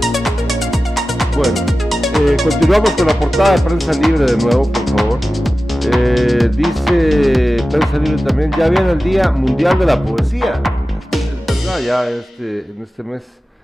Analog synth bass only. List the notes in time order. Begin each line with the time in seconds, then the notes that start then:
0.02 A#1
0.38 A#1
0.73 A#1
1.09 A#1
1.44 F2
1.91 A#1
2.27 A#1
2.62 A#1
2.98 A#1
3.33 C#2
3.81 C#2
4.16 C#2
4.51 C#2
4.87 C#2
5.22 G#1
5.69 C#2
6.05 C#2
6.40 C#2
6.76 C#2
7.11 G#1
7.58 C#2
7.94 C#2
8.29 C#2
8.65 C#2
9.00 G#1
9.47 C#2
9.83 C#2
10.18 C#2
10.54 C#2
10.89 G#1
11.13 A#1
11.48 A#1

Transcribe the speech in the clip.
Bueno, eh, continuamos con la portada de Prensa Libre de nuevo, por favor. Eh, dice Prensa Libre también, ya viene el Día Mundial de la Poesía. Es, verdad, ya este, en este mes